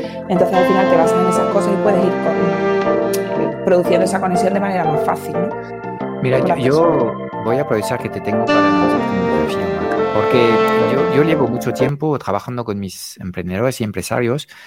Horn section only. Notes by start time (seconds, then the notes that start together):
0.53 E4 A4 C5
1.02 C4 E4 A4
1.51 A3 C4 F4
2.02 A#3 E4 G4
3.01 A#3 E4 G4
8.48 G4 A4 D5
8.98 D#4 G4 A#4
9.48 C4 D#4 G4
9.98 C4 D4 A4
10.97 C4 D4 A4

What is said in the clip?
Entonces al final te basas en esas cosas y puedes ir con, eh, produciendo esa conexión de manera más fácil, ¿no? Mira, yo, voy a aprovechar que te tengo para lanzarte un desafío, Maca, porque yo, yo llevo mucho tiempo trabajando con mis emprendedores y empresarios